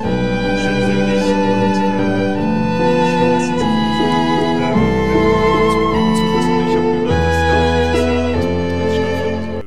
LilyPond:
<<
  \new Staff \with { instrumentName = "Violin" } { \time 6/8 \key g \major \tempo 4. = 51 g''4. a''4 g''8 | \key e \phrygian a''4. b''4. | c'''4. b''4 r8 | gis''4 e''8 d''4. | }
  \new Staff \with { instrumentName = "Violin" } { \time 6/8 \key g \major b'2. | \key e \phrygian b'4. gis'4. | a'4. a'4. | b'4. a'4. | }
  \new Staff \with { instrumentName = "Grand piano" } { \time 6/8 \key g \major b,,8 <g d' b'>8 <g d' b'>8 <g d' b'>8 <g d' b'>8 <g d' b'>8 | \key e \phrygian d,8 <b f' b'>8 <b f' b'>8 d,8 <b e' gis'>8 <b e' gis'>8 | c,8 <a e' a'>8 <a e' a'>8 d,8 <b f' a'>8 <b f' a'>8 | e,8 <b e' gis'>8 <b e' gis'>8 f,8 <a c' a'>8 <a c' a'>8 | }
  \new Staff \with { instrumentName = "Cello" } { \clef bass \time 6/8 \key g \major g2. | \key e \phrygian f4. e4. | e4. f4. | e4. c4. | }
>>